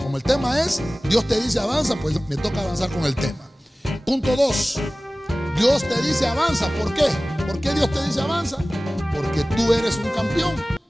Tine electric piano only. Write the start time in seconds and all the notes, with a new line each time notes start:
0.25 G3 C#4 G4 F5
0.52 D#5
0.66 G3 C#4 F4
1.30 A#3 C4 G4
1.57 A#3 C4 F4
2.65 A#3 C4 F4
3.18 G#3 C4 D#4
3.85 G#3 C4 D#4
4.24 G#3 C4 D#4
4.49 G#3 C4 D#4
4.75 G#3 C4 D#4
5.29 G3 C#4 F4
5.82 G3 C#4 F4
6.75 G3 C#4 F4
7.14 G3 C#4 F4
7.38 G3 C#4 F4
7.92 G3 C#4 D#4
8.86 G3 C#4 F4
9.24 G3 C#4 G4
9.50 A#3 C4 G4
10.03 A#3 C4 G4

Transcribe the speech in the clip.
Como el tema es, Dios te dice avanza, pues me toca avanzar con el tema. Punto dos, Dios te dice avanza. ¿Por qué? ¿Por qué Dios te dice avanza? Porque tú eres un campeón.